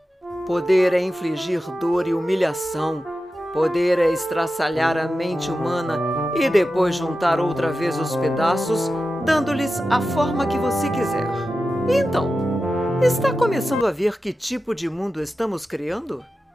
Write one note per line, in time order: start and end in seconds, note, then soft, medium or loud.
0.22 0.49 F4 medium
0.50 0.77 A4 medium
0.77 0.91 G4 medium
1.07 1.35 F4 medium
1.36 1.49 E4 medium
1.63 1.92 G4 medium
1.92 2.22 A4 medium
2.21 2.51 A#4 medium
2.49 2.77 A4 medium
2.77 2.90 G4 medium
3.05 3.18 F4 medium
3.34 3.61 G4 medium
3.62 3.75 F4 medium
3.90 4.20 C5 medium
4.18 4.74 A4 medium
4.74 4.87 C3 medium
4.74 5.29 E4 medium
5.02 5.29 E3 medium
5.30 5.58 D3 medium
5.30 5.86 G4 medium
5.58 5.71 C3 medium
5.87 6.14 B2 medium
5.87 6.41 D5 medium
6.15 6.27 D3 medium
6.43 6.55 E3 medium
6.43 6.78 B4 medium
6.71 6.98 F3 medium
6.99 7.11 E3 medium
6.99 7.50 G4 medium
7.27 7.54 D3 medium
7.55 7.67 C3 medium
7.55 8.09 G4 medium
7.82 8.09 D3 medium
8.10 8.37 C3 medium
8.10 8.66 C5 medium
8.38 8.65 G3 medium
8.64 9.21 E3 medium
8.64 8.95 A4 medium
8.93 9.20 G4 medium
9.21 9.34 F2 medium
9.21 9.79 A2 medium
9.21 10.35 F4 medium
9.50 9.77 A2 medium
9.77 10.07 G2 medium
9.77 10.34 C3 medium
10.06 10.33 F2 medium
10.33 10.64 E2 medium
10.33 10.89 G3 medium
10.33 11.46 G4 medium
10.62 10.89 G2 medium
10.90 11.16 A2 medium
10.90 11.26 E3 medium
11.17 11.47 A#2 medium
11.46 11.74 A2 medium
11.46 11.99 C3 medium
11.46 12.02 F4 medium
11.74 12.04 G2 medium
12.03 12.33 F2 medium
12.03 12.59 C3 medium
12.03 12.59 A4 medium
12.31 12.61 G2 medium
12.59 12.87 F2 medium
12.59 13.15 F3 medium
12.59 13.15 A4 medium
12.88 13.16 C3 medium
13.16 13.72 A2 medium
13.16 13.45 D3 medium
13.16 13.72 F4 medium
13.43 13.72 C3 medium
13.72 13.81 A2 medium
13.72 13.81 E3 medium
13.72 13.81 E4 medium
13.72 13.81 C5 medium